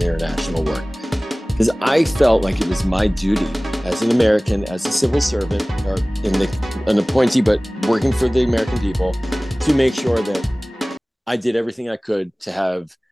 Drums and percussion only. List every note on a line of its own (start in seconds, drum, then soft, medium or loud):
0.01 kick loud
0.01 closed hi-hat medium
0.19 closed hi-hat medium
0.29 snare medium
0.38 snare loud
0.38 closed hi-hat medium
0.48 snare medium
0.56 kick loud
0.56 closed hi-hat medium
0.66 snare soft
0.75 closed hi-hat medium
0.94 closed hi-hat medium
1.04 snare medium
1.12 snare loud
1.12 closed hi-hat medium
1.31 snare loud
1.31 closed hi-hat medium
1.50 kick loud
1.50 closed hi-hat medium
1.68 closed hi-hat medium
1.87 snare loud
1.87 closed hi-hat medium
1.97 snare medium
2.05 closed hi-hat medium
2.15 kick medium
2.24 closed hi-hat medium
2.43 closed hi-hat medium
2.52 snare soft
2.61 snare loud
2.61 closed hi-hat medium
2.80 kick loud
2.80 closed hi-hat medium
2.99 kick loud
2.99 closed hi-hat medium
3.17 closed hi-hat medium
3.36 snare loud
3.36 closed hi-hat medium
3.46 snare medium
3.55 snare loud
3.55 closed hi-hat medium
3.65 snare soft
3.73 snare loud
3.73 closed hi-hat medium
3.92 snare loud
3.92 closed hi-hat medium
4.02 snare loud
4.02 closed hi-hat medium
4.11 snare loud
4.11 closed hi-hat medium
4.20 snare loud
4.20 closed hi-hat medium
4.39 closed hi-hat medium
4.48 kick loud
4.48 closed hi-hat medium
4.66 closed hi-hat medium
4.85 snare loud
4.85 closed hi-hat medium
4.95 snare medium
5.04 snare soft
5.04 closed hi-hat medium
5.13 kick loud
5.22 closed hi-hat medium
5.41 closed hi-hat medium
5.51 snare soft
5.60 snare loud
5.60 closed hi-hat medium
5.78 kick loud
5.78 closed hi-hat medium
5.97 kick loud
5.97 closed hi-hat medium
6.16 closed hi-hat medium
6.25 snare medium
6.34 snare loud
6.34 closed hi-hat medium
6.44 snare medium
6.53 kick loud
6.53 closed hi-hat medium
6.62 snare soft
6.71 closed hi-hat medium
6.90 closed hi-hat medium
7.00 snare medium
7.09 snare loud
7.09 closed hi-hat medium
7.27 snare loud
7.27 closed hi-hat medium
7.46 kick loud
7.46 closed hi-hat medium
7.65 closed hi-hat medium
7.83 snare loud
7.83 closed hi-hat medium
7.93 snare medium
8.02 snare soft
8.02 closed hi-hat medium
8.11 kick medium
8.20 closed hi-hat medium
8.58 snare loud
8.58 closed hi-hat medium
8.76 kick loud
8.76 closed hi-hat medium
8.95 kick loud
8.95 closed hi-hat medium
9.14 closed hi-hat medium
9.23 snare medium
9.32 snare loud
9.32 closed hi-hat medium
9.42 snare medium
9.51 kick loud
9.51 closed hi-hat medium
9.60 snare soft
9.69 snare loud
9.69 closed hi-hat medium
9.79 snare soft
9.88 snare soft
9.88 closed hi-hat medium
9.98 snare loud
9.98 closed hi-hat medium
10.07 snare medium
10.16 snare soft
10.16 closed hi-hat medium
10.25 closed hi-hat medium
10.35 snare loud
10.35 closed hi-hat medium
10.44 kick loud
10.44 closed hi-hat medium
10.62 closed hi-hat medium
10.81 snare loud
10.81 closed hi-hat medium
10.91 snare medium